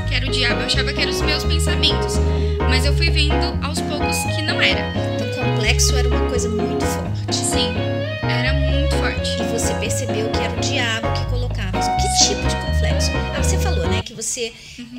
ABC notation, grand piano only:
X:1
M:4/4
L:1/16
Q:"Swing" 1/4=85
K:Db
V:1 name="Grand piano"
z2 [EGBe] z3 [EGBc] z3 [EGBc] z3 [EGBc] z | z2 [EFA_c] z3 [EFAc] z3 [EFAc] z3 [EFAc] z | z2 [EFAd] z3 [EFA_c] z3 [EFAc] z3 [EFAB] z | z2 [EFA_c] z3 [EFAc] z3 [EFAc] z3 [EFAd] z |
z2 [CEGB] z3 [CEGB] z3 [CEGB] z3 [CEGB] z |]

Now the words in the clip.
que era o diabo, eu achava que eram os meus pensamentos. Mas eu fui vendo aos poucos que não era. Então, complexo era uma coisa muito forte. Sim, era muito forte. E você percebeu que era o diabo que colocava. Que Sim. tipo de complexo? Ah, você falou, né, que você uhum.